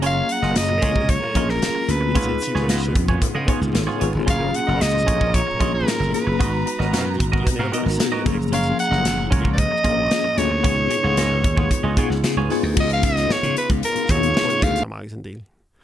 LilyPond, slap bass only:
\new Staff \with { instrumentName = "Slap bass" } { \clef bass \time 4/4 \key fis \major \tempo 4 = 113 fis,,8 r16 fis,,16 fis,,8 cis,8. r16 ais,,8 r8 d,8 | cis,8 r16 cis,16 cis,8 eis,8 r16 cis16 r16 cis,16 gis,,16 r16 gis,,16 g,,16 | fis,,8 r16 fis,,16 cis,8 ais,,8. r16 ais,,8 r16 fis,,16 r16 fis,,16 | gis,,8 r16 gis,,16 fis,8 gis,,8 r16 gis,16 r16 gis,,16 r8 fis,,8~ |
fis,,8 r16 fis,,16 fis,,8 cis,8. r16 ais,,8 r8 d,8 | cis,8 r16 cis,16 cis,8 dis,8 r16 cis,16 b,16 cis,16 cis16 cis,16 r16 d,16 | cis,8 cis,8 r16 cis16 r16 cis,16 r8 dis,8 r8 d,8 | }